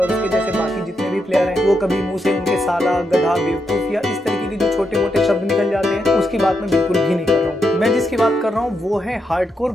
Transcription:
0.00 erhu E5
0.08 nylon-string guitar A3 F#4 A4 D5, erhu E5
0.16 erhu E5
0.24 erhu E5
0.31 nylon-string guitar A3 F#4 A4 E5, erhu E5
0.39 erhu E5
0.45 erhu E5
0.53 nylon-string guitar A3 F#4 A4 D5, erhu E5
0.98 nylon-string guitar D4 F#4 B4
1.33 nylon-string guitar D4 F#4 B4
1.56 nylon-string guitar D4 F#4 A4
1.90 nylon-string guitar D4 F#4 B4
2.25 nylon-string guitar D4 F#4 B4
2.46 nylon-string guitar D4 F#4 B4
2.80 nylon-string guitar D4 F#4 B4
3.13 nylon-string guitar D4 F#4 A4
3.35 nylon-string guitar D4 F#4 B4
3.69 nylon-string guitar D4 F#4 B4
4.03 nylon-string guitar D4 F#4 B4
4.27 nylon-string guitar D4 F#4 B4
4.60 nylon-string guitar E4 G4 B4
4.94 nylon-string guitar E4 G4 B4
5.16 nylon-string guitar E4 G4 B4
5.49 nylon-string guitar E4 G4 B4
5.83 nylon-string guitar E4 G4 D5
6.05 nylon-string guitar E4 G4 B4
6.39 nylon-string guitar E4 G4 D5
6.72 nylon-string guitar E4 G4 B4
6.94 nylon-string guitar E4 G4 B4
7.27 nylon-string guitar E4 G4 B4
7.62 nylon-string guitar E4 G4 A4
7.85 nylon-string guitar E4 G4 B4
8.18 nylon-string guitar D4 F#4 A4

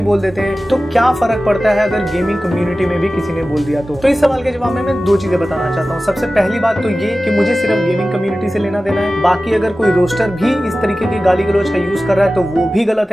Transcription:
Already playing: double bass G2
0.38 double bass E2, nylon-string guitar G4, clarinet G4, frame drum
0.70 nylon-string guitar D4, clarinet E4
1.00 nylon-string guitar E4, clarinet F#4
1.29 double bass B1, clarinet G4, nylon-string guitar A4, frame drum
1.60 nylon-string guitar G4, clarinet C5, frame drum
1.91 double bass E2, nylon-string guitar F#4, clarinet B4, frame drum
2.21 nylon-string guitar E4, clarinet A4
2.50 double bass E2, nylon-string guitar D4, clarinet G4, frame drum
2.82 nylon-string guitar D4
3.13 nylon-string guitar E4
3.43 double bass B1, frame drum
3.74 nylon-string guitar D4
4.04 double bass E2, nylon-string guitar D4, frame drum
4.64 double bass F#2, nylon-string guitar C4, clarinet F#4, frame drum
5.26 nylon-string guitar E4, clarinet G4
5.56 double bass C3, nylon-string guitar F#4, clarinet A4, frame drum
5.86 nylon-string guitar E4, clarinet A4, frame drum
6.11 clarinet C5
6.17 double bass F#2, nylon-string guitar D4, clarinet B4, frame drum
6.47 nylon-string guitar C4, frame drum
6.76 double bass F#2, nylon-string guitar C4, clarinet C5, frame drum
7.38 nylon-string guitar D4
7.68 double bass C3, nylon-string guitar E4, frame drum
7.98 nylon-string guitar F#4, frame drum
8.28 double bass F#2, nylon-string guitar F#4, frame drum
8.59 nylon-string guitar E4, frame drum
8.89 double bass E2, nylon-string guitar D4, clarinet G4, frame drum
9.51 nylon-string guitar E4
9.80 double bass B1, nylon-string guitar F#4, clarinet B4, frame drum
10.11 nylon-string guitar E4, clarinet B4
10.41 double bass E2, nylon-string guitar D4, clarinet A4, frame drum
10.73 nylon-string guitar B3, frame drum
11.01 double bass E2, nylon-string guitar B3, clarinet G4, frame drum
11.65 nylon-string guitar D4
11.93 double bass B1, nylon-string guitar E4, frame drum
12.25 nylon-string guitar F#5
12.55 double bass D2, nylon-string guitar F#5, frame drum

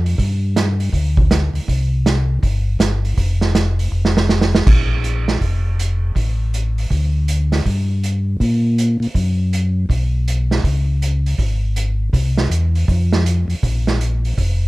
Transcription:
Already playing: tonewheel organ F2
0.06 open hi-hat
0.18 tonewheel organ G2, kick, open hi-hat
0.56 snare, closed hi-hat
0.80 open hi-hat
0.93 tonewheel organ D2, kick, open hi-hat
1.17 kick
1.31 snare, closed hi-hat
1.54 tonewheel organ D2, open hi-hat
1.68 tonewheel organ C2, kick, open hi-hat
2.06 snare, closed hi-hat
2.43 tonewheel organ G1, kick, open hi-hat
2.79 tonewheel organ G1, snare, closed hi-hat
3.05 open hi-hat
3.17 tonewheel organ F1, kick, open hi-hat
3.41 snare
3.55 snare, closed hi-hat
3.79 open hi-hat
3.92 tonewheel organ F1
4.05 snare
4.17 snare
4.29 snare
4.41 snare
4.55 snare
4.67 tonewheel organ A#1, kick, crash
5.04 closed hi-hat
5.28 snare
5.41 tonewheel organ F1, kick, open hi-hat
5.79 closed hi-hat
6.15 tonewheel organ A1, kick, open hi-hat
6.54 closed hi-hat
6.78 open hi-hat
6.90 tonewheel organ D2, kick, open hi-hat
7.28 closed hi-hat
7.52 snare, open hi-hat
7.66 tonewheel organ G2, kick, open hi-hat
8.04 closed hi-hat
8.40 tonewheel organ A#2, kick, open hi-hat
8.78 closed hi-hat
9.00 tonewheel organ A#2, open hi-hat
9.14 tonewheel organ F#2, kick, open hi-hat
9.53 closed hi-hat
9.89 tonewheel organ B1, kick, open hi-hat
10.28 closed hi-hat
10.51 snare
10.63 tonewheel organ C#2, kick, open hi-hat
11.02 closed hi-hat
11.26 open hi-hat
11.38 tonewheel organ G#1, kick, open hi-hat
11.76 closed hi-hat
12.13 tonewheel organ C2, kick, open hi-hat
12.37 snare
12.50 tonewheel organ E2, closed hi-hat
12.75 open hi-hat
12.88 tonewheel organ F2, kick, open hi-hat
13.13 snare
13.26 closed hi-hat
13.48 tonewheel organ F2, open hi-hat
13.63 tonewheel organ A#1, kick, open hi-hat
13.87 snare
14.01 closed hi-hat
14.25 open hi-hat
14.38 tonewheel organ F1, kick, open hi-hat

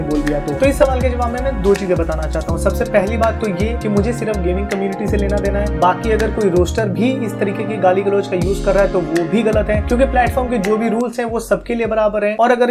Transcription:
Already playing: tine electric piano D3 A3 E4 F#4 C#5, analog synth pad E3 C#4 F#4
0.11 sub bass D1, closed hi-hat
0.27 finger snap, closed hi-hat
0.48 closed hi-hat
0.64 sub bass F#1, kick, closed hi-hat
0.85 sub bass D2, closed hi-hat
1.01 kick, closed hi-hat
1.22 closed hi-hat
1.38 sub bass A1, closed hi-hat
1.75 finger snap, closed hi-hat
1.96 sub bass A1, kick, closed hi-hat
2.12 sub bass B1, closed hi-hat
2.23 closed hi-hat
2.33 closed hi-hat
2.41 closed hi-hat
2.47 sub bass C#2, tine electric piano C#3 G#3 D#4, analog synth pad D#3 C4 F4, kick, closed hi-hat
2.52 tine electric piano F4 C5
2.70 closed hi-hat
2.86 closed hi-hat
3.07 sub bass D#2, closed hi-hat
3.23 finger snap, closed hi-hat
3.44 closed hi-hat
3.60 sub bass C#2, kick, closed hi-hat
3.81 sub bass C#3, closed hi-hat
3.97 kick, closed hi-hat
4.18 closed hi-hat
4.34 sub bass C#2, closed hi-hat
4.56 tine electric piano G#4 F5
4.71 tine electric piano A#4 G5, finger snap, closed hi-hat
4.93 tine electric piano C5 G#5, closed hi-hat
5.05 sub bass B1, tine electric piano B2 F#3 C#4, analog synth pad C#3 A#3 D#4, kick, closed hi-hat
5.11 tine electric piano D#4 A#4
5.19 closed hi-hat
5.29 closed hi-hat
5.37 closed hi-hat
5.45 sub bass B1, closed hi-hat
5.66 closed hi-hat
5.82 closed hi-hat
6.04 sub bass B1, closed hi-hat
6.19 finger snap, closed hi-hat
6.41 closed hi-hat
6.56 sub bass D#2, kick, closed hi-hat
6.78 sub bass B2, closed hi-hat
6.90 tine electric piano A#2 G#3 C4, analog synth pad C3 G#3 D4
6.96 tine electric piano D4 A#4
7.68 tine electric piano F5
8.05 tine electric piano G#5
8.39 sub bass D#1, tine electric piano D#3 A#3 C#4, analog synth pad G#3 C#4 F4, kick, closed hi-hat, crash
8.44 tine electric piano F4 G#4
8.78 closed hi-hat
9.00 sub bass G#1
9.16 finger snap, closed hi-hat
9.53 sub bass G#1, kick, closed hi-hat
9.74 sub bass D#2, kick
9.90 sub bass A#1, closed hi-hat
10.27 sub bass C2, kick, closed hi-hat
10.64 tine electric piano A#4 G5, finger snap, closed hi-hat
10.86 tine electric piano G#4 F5

